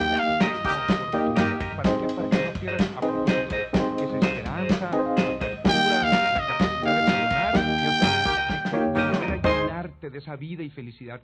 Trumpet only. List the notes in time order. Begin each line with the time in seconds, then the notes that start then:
Already playing: G5
0.19 F5
0.43 D#5
5.69 G5
6.04 F5
6.39 D#5
6.85 F5
7.56 G5
9.45 C6